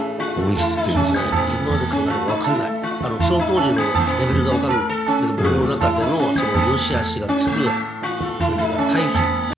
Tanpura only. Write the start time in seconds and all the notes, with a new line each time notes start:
Already playing: A2 E3 A3
0.52 A3
1.06 A2
1.59 E3
2.14 A3
2.69 A3
3.22 A2
3.74 E3
4.28 A3
4.82 A3
5.36 A2
5.90 E3
6.43 A3
6.94 A3
7.49 A2
8.01 E3
8.54 A3
9.07 A3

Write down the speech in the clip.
音質っていうんですかね、ね、今まで考えれば分かんない。あのその当時のレベルが分かんない。僕の中でのその良し悪しがつく、なんていうか対比